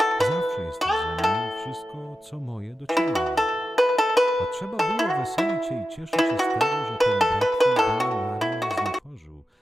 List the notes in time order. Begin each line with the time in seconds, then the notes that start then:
Already playing: E3
0.00 A4
0.20 B4
0.81 A4
1.18 A2
1.24 A4
2.89 E3
2.97 E4
3.15 F#4
3.37 A4
3.78 B4
3.98 A4
4.17 B4
4.79 A4
4.99 F#4
5.38 E4
6.13 E3
6.19 E4
6.39 F#4
6.61 A4
7.00 B4
7.21 A4
7.41 B4
7.60 B4
7.76 A2 A4
8.00 F#4
8.41 E4
8.62 F#4
8.71 F#4
8.77 F#4
8.86 F#4
8.94 F#4